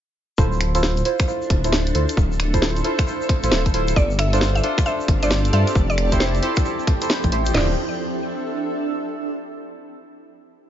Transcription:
0.38 D1 D4 E4 F4 A4 C5, kick, shaker
0.52 shaker
0.61 finger snap, open hi-hat
0.70 A4
0.75 E4 F4 A4 C5, closed hi-hat, shaker
0.83 E4 F4 A4, snare, shaker
0.97 closed hi-hat, shaker
1.05 E4 F4 A4 C5, open hi-hat
1.19 finger snap, kick, closed hi-hat, shaker
1.28 E4 F4 A4 C5, shaker
1.42 shaker
1.50 D1 E5, finger snap, kick, open hi-hat
1.64 E4 F4 A4 C5, closed hi-hat, shaker
1.72 snare, shaker
1.86 closed hi-hat, shaker
1.95 D2 E4 F4 A4 C5, open hi-hat
2.09 closed hi-hat, shaker
2.17 D1, kick, shaker
2.32 shaker
2.40 finger snap, open hi-hat
2.54 E4 F4 A4 C5, kick, closed hi-hat, shaker
2.62 E4 F4, snare, shaker
2.76 closed hi-hat, shaker
2.84 E4 F4 A4 C5, open hi-hat
2.99 finger snap, kick, closed hi-hat, shaker
3.07 E4 F4 A4 C5, shaker
3.21 shaker
3.29 finger snap, kick, open hi-hat
3.43 A1 E4 F4 A4 C5, closed hi-hat, shaker
3.51 D1, snare, shaker
3.66 G1, kick, closed hi-hat, shaker
3.74 D1 E4 F4 A4 C5, open hi-hat
3.88 closed hi-hat, shaker
3.96 G1 C4 D4 F4 G4 A4 D5, kick, shaker
4.11 shaker
4.19 E5, finger snap, open hi-hat
4.33 D4 F4 A4 C5, closed hi-hat, shaker
4.41 D5, snare, shaker
4.55 E5, closed hi-hat, shaker
4.63 D4 F4 A4 C5, open hi-hat
4.78 A5, finger snap, kick, closed hi-hat, shaker
4.86 D4 F4 A4 C5 E5, shaker
5.00 shaker
5.08 G1, finger snap, kick, open hi-hat
5.23 D4 F4 A4 C5 D5, closed hi-hat, shaker
5.31 snare, shaker
5.45 closed hi-hat, shaker
5.53 G2 D4 F4 A4 C5 E5, open hi-hat
5.67 closed hi-hat, shaker
5.75 F1 F3 E4 G4, kick, shaker
5.90 D5, shaker
5.95 G5, finger snap, open hi-hat
6.12 E4 G4 A4 C5, kick, closed hi-hat, shaker
6.20 C5, snare, shaker
6.35 closed hi-hat, shaker
6.43 E4 G4 A4 C5, open hi-hat
6.56 finger snap, kick, closed hi-hat, shaker
6.65 E4 G4 A4 C5, shaker
6.79 shaker
6.87 finger snap, kick, open hi-hat
7.01 E4 G4 A4 C5, closed hi-hat, shaker
7.09 snare, shaker
7.23 A1, kick, closed hi-hat, shaker
7.32 A1 E4 G4 A4 C5, open hi-hat
7.46 closed hi-hat, shaker
7.54 D1 D4 E4 F4 A4 C5 D5, snare, floor tom, crash
7.63 A4
7.70 E5

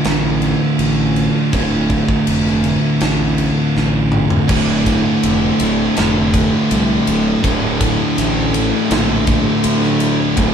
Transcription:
Already playing: D2 A2 D3 A3 F4
0.04 A1, snare, crash
0.42 crash
0.79 A1, crash
1.16 crash
1.53 D1 D2 A2 D3, kick, crash
1.90 kick, crash
2.09 kick
2.27 F1, crash
2.47 snare
2.64 D2 A2 D3, crash
3.01 A1, snare, crash
3.38 crash
3.76 A1, snare
4.12 mid tom
4.30 floor tom
4.48 D1 D2 A2 D3 A3 E4, kick, crash
4.86 kick, ride
5.23 F1, ride
5.59 D1 D2 A2 D3, ride
5.96 F1 D2 A2, snare, ride
6.00 D3
6.34 kick, ride
6.71 C2, ride
7.07 D1, ride
7.43 D1 D2 A2 D3, kick, ride
7.81 kick, ride
8.18 A1, ride
8.53 D2 A2 D3, ride
8.90 A#1 D2 A2 D3, snare, ride
9.27 kick, ride
9.64 D2, ride
9.83 snare
10.00 ride
10.37 D1 D2 A2 D3, kick, ride

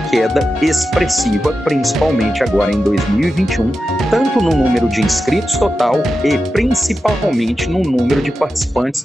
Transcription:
Already playing: D#3 C#4 D#4 F#4 G#5
0.04 C#4 D#4 F#4 A#4 C#5 F5, closed hi-hat
0.15 A#3 F#4 C#5 F5 F#5, closed hi-hat
0.29 D#2, muted clean electric guitar stroke, closed hi-hat
0.41 C#2, muted clean electric guitar stroke, kick, closed hi-hat
0.55 A#3 F#4 C#5 F5
0.67 D#2 F#4 C#5 F5 F#5, closed hi-hat
0.81 muted clean electric guitar stroke, closed hi-hat
0.92 D#2 A#3 F#4 C#5, muted clean electric guitar stroke, kick, snare, closed hi-hat
1.07 muted clean electric guitar stroke
1.18 A#1 G#3 A#3 C#4 F4 G#4 C5 G5, open hi-hat
1.32 C#4 G#4 C5, closed hi-hat
1.44 A#1 C#4 G#4 C5 F5, kick, closed hi-hat
1.58 muted clean electric guitar stroke
1.69 muted clean electric guitar stroke, closed hi-hat
1.83 A#2 C#4 F4 G#4 C5, closed hi-hat
1.95 F2 C#5, muted clean electric guitar stroke, kick, snare, closed hi-hat
2.09 C#4 F4 G#4 C5 D#5, closed hi-hat
2.20 C#2 G#3 C#4 F4 G#4 C5 C#5 F5, closed hi-hat
2.35 muted clean electric guitar stroke, closed hi-hat
2.46 A#1 D#5, muted clean electric guitar stroke, kick, closed hi-hat
2.60 G#3 C#4 F4 G#4 C5 C#5
2.72 C#2 C#5, muted clean electric guitar stroke, closed hi-hat
2.86 muted clean electric guitar stroke, closed hi-hat
2.97 G#3 F4 C#5, muted clean electric guitar stroke, kick, snare, closed hi-hat
3.12 C#2, muted clean electric guitar stroke
3.23 F2 C#4 G#4 C5, open hi-hat
3.37 E2 C#4 G#4 C5, closed hi-hat
3.48 D#2 D#3 F#3 C#4 F4 F#4 A#4 C#5 F5, kick, closed hi-hat
3.63 muted clean electric guitar stroke
3.74 A#5, muted clean electric guitar stroke, closed hi-hat
3.88 F#2 C#4 F4 F#4 C#5 F5, closed hi-hat
3.99 D#3 G#5, muted clean electric guitar stroke, kick, snare, closed hi-hat
4.14 C#4 F4 F#4 G#4 C#5 F5, closed hi-hat
4.25 A#3 F#4 C#5 F5, closed hi-hat
4.39 D#2, muted clean electric guitar stroke, closed hi-hat
4.51 C#2 F#5, muted clean electric guitar stroke, kick, closed hi-hat
4.65 A#3 F#4 C#5 F5
4.76 D#2 F5, muted clean electric guitar stroke, closed hi-hat
4.91 muted clean electric guitar stroke, closed hi-hat
5.02 D#2 A#3 F#4 C#5 F#5, muted clean electric guitar stroke, kick, snare, closed hi-hat
5.17 muted clean electric guitar stroke
5.28 E2 F#4 C#5 F5, open hi-hat
5.42 F#4 C#5 F5, closed hi-hat
5.53 D#2 C#4 D#4 F4 F#4 G#4 C#5 F5, kick, closed hi-hat
5.68 muted clean electric guitar stroke
5.79 D#5, muted clean electric guitar stroke, closed hi-hat
5.93 D#3 C#4 F4 F#4 A#4 C#5 F5, closed hi-hat
6.05 D#2, kick, snare, closed hi-hat
6.19 C#4 F4 F#4 A#4 C#5 F5, closed hi-hat
6.30 F#2 A#3 F#4 C#5 F5, closed hi-hat
6.45 muted clean electric guitar stroke, closed hi-hat
6.56 D#2, muted clean electric guitar stroke, kick, closed hi-hat
6.70 A#3 F#4 C#5 F5, closed hi-hat
6.82 D#2, muted clean electric guitar stroke, closed hi-hat
6.97 muted clean electric guitar stroke, closed hi-hat
7.07 A#3 F#4 C#5, muted clean electric guitar stroke, kick, snare, closed hi-hat
7.22 D#3 F#4 C#5 F5, closed hi-hat
7.33 muted clean electric guitar stroke, open hi-hat
7.47 E2, muted clean electric guitar stroke, closed hi-hat
7.59 D#2 C#4 F4 F#4 A#4 C#5 F5, kick, closed hi-hat
7.73 muted clean electric guitar stroke
7.84 muted clean electric guitar stroke, closed hi-hat
7.99 F#2 F#4 C#5 F5, closed hi-hat
8.10 D#3, muted clean electric guitar stroke, kick, snare, closed hi-hat
8.24 F#4 C#5 F5, closed hi-hat
8.35 F#4 C#5 F5, closed hi-hat
8.50 D#2, muted clean electric guitar stroke, closed hi-hat
8.61 C#2, muted clean electric guitar stroke, kick, closed hi-hat
8.76 F#4 C#5 F5

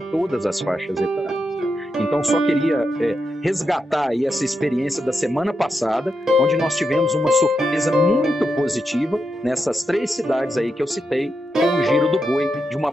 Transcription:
Already playing: G2 G3 F4
0.29 G3
0.60 D3
0.97 G4
1.29 G4
1.61 G2 F4
1.94 D4
2.28 D4
2.60 D3
2.95 D3
3.61 D2
4.29 G3
4.61 D3
4.95 F4
5.59 D2
5.94 F4
6.27 C5
6.59 D3 D5
6.93 C5
7.27 C5
7.58 D2 D3 D4 F4 D5
7.92 C5
8.24 D5
8.58 D3
8.92 F4
9.57 D2
9.92 F4
10.24 D4
10.57 D3
10.90 F4
11.54 D2 F4 D5
11.87 A4 C5
12.22 D5
12.54 D3

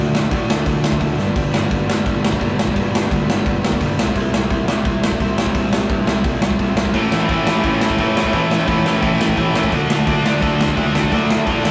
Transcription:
Already playing: D2 D3 F#3
0.00 A3 D4
0.15 snare
0.31 A2 D3 F#3 A3 D4, kick, open hi-hat
0.49 D2 D3 F#3 A3 D4, snare
0.65 D2 D3 F#3 A3 D4, kick, open hi-hat
0.82 D2, snare
0.92 kick
1.00 D2 D3 F#3 A3 D4, kick, open hi-hat
1.17 G1 G2 D3 G3 B3 D4, snare
1.35 G1 G2 D3 G3 B3 D4, kick, open hi-hat
1.53 G1, snare
1.69 G1 G2 D3 G3 B3 D4, kick, open hi-hat
1.87 G1 G2 D3 G3 B3 D4, snare
2.04 G1 G2 D3 G3 B3 D4, kick, open hi-hat
2.25 snare
2.32 kick
2.39 G1 G2 D3 G3 B3 D4, kick, open hi-hat
2.57 G1 G2 D3 G3 B3 D4, snare
2.67 kick
2.74 G1 G2 D3 G3 B3 D4, kick, open hi-hat
2.95 snare
3.10 D2 G2 D3 G3 B3 D4, kick, open hi-hat
3.28 G1 G2 D3 G3 B3 D4, snare
3.45 G1 G2 D3 G3 B3 D4, kick, open hi-hat
3.62 G1, snare
3.72 kick
3.81 G1 G2 D3 G3 B3 D4, kick, open hi-hat
3.96 C2 C3 G3, snare
4.00 C4 E4
4.07 kick
4.15 C2 C3 G3 C4 E4, kick, open hi-hat
4.33 C2, snare
4.50 C2 C3 G3 C4 E4, kick, open hi-hat
4.67 C2 C3 G3 C4 E4, snare
4.84 C2 C3 G3 C4 E4, kick, open hi-hat
5.04 snare
5.12 kick
5.20 C2 C3 G3 C4 E4, kick, open hi-hat
5.36 C2 C3 G3 C4, snare
5.40 E4
5.46 kick
5.54 C2 C3 G3 C4 E4, kick, open hi-hat
5.73 snare
5.89 G2 C3 G3 C4 E4, kick, open hi-hat
6.06 C2 C3 G3 C4 E4, snare
6.24 C2 C3 G3 C4 E4, kick, open hi-hat
6.41 C2, snare
6.51 kick
6.59 C2 C3 G3 C4 E4, kick, open hi-hat
6.76 C2 C3 G3 C4 E4, snare
6.85 kick
6.93 A1 A2 E3 A3 C#4 E4, kick, open hi-hat
7.12 A1, snare
7.29 A1 A2 E3 A3 C#4 E4, kick, open hi-hat
7.47 A1 A2 E3 A3 C#4 E4, snare
7.63 A1 A2 E3 A3 C#4 E4, kick, open hi-hat
7.81 snare
7.90 kick
7.98 A1 A2 E3 A3 C#4 E4, kick, open hi-hat
8.15 A1 A2 E3 A3 C#4 E4, snare
8.25 kick
8.32 A1 A2 E3 A3 C#4 E4, kick, open hi-hat
8.51 snare
8.67 E2 A2 E3 A3 C#4 E4, kick, open hi-hat
8.84 A1 A2 E3 A3 C#4 E4, snare
9.02 A1 A2 E3 A3 C#4 E4, kick, open hi-hat
9.19 A1, snare
9.29 kick
9.37 A1 A2 E3 A3 C#4 E4, kick, open hi-hat
9.53 A1 A2 E3 A3 C#4 E4, snare
9.63 kick
9.71 D2 D3 F#3 A3 D4, kick, open hi-hat
9.89 D2, snare
10.07 D2 D3 F#3 A3 D4, kick, open hi-hat
10.24 D2 D3 F#3 A3 D4, snare
10.41 D2 D3 F#3 A3 D4, kick, open hi-hat
10.61 snare
10.68 kick
10.76 D2 D3 F#3 A3 D4, kick, open hi-hat
10.93 D2 D3 F#3 A3 D4, snare
11.03 kick
11.11 D2 D3 F#3 A3 D4, kick, open hi-hat
11.31 snare
11.46 A2 D3 F#3 A3 D4, kick, open hi-hat
11.63 D2 D3 F#3 A3 D4, snare

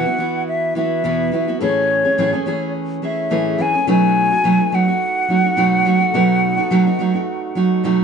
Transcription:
Already playing: B3 E4 F#4 E5 F#5
0.06 E3 B3 E4 F#4
0.18 E3 B3 E4 F#4
0.48 E5
0.75 E3 B3 E4 F#4 E5
1.04 E2 B2 E3 B3 E4 F#4
1.32 E3 B3 E4 F#4
1.48 E3 B3 E4 F#4
1.59 A2 E3 A3 C#4 E4 G#4 C#5
1.63 B4
1.69 C#5
2.05 A3 C#4 G#4
2.18 A2 E3 A3 C#4 G#4
2.33 A3 C#4 G#4
2.46 E3 A3 C#4 G#4
3.02 E3 A3 C#4 G#4 E5
3.30 A2 E3 A3 C#4 E4 G#4 B4
3.58 E3 A3 C#4 G#4 G#5
3.74 A3 C#4 G#4
3.86 B2 F#3 A3 C#4 D#4 F#4
3.90 D#4 B4 G#5
4.32 A3 D#4 F#4
4.44 B2 F#3 A3 D#4 F#4
4.60 A3 D#4 F#4
4.72 F#3 A3 D#4 F#4 F#5
4.88 A3 D#4 F#4
5.28 F#3 A3 D#4 F#4
5.44 A3 D#4 F#4
5.57 B2 F#3 A3 D#4 F#4
5.85 F#3 A3 D#4 F#4
6.00 A3 D#4 F#4
6.12 B2 F#3 A3 D#4 F#4
6.16 B4
6.57 A3 D#4 F#4
6.71 B2 F#3 A3 D#4 F#4
6.86 A3 D#4 F#4
6.99 F#3 A3 D#4 F#4
7.14 A3 D#4 F#4
7.55 F#3 A3 D#4 F#4
7.84 B2 F#3 A3 D#4 F#4

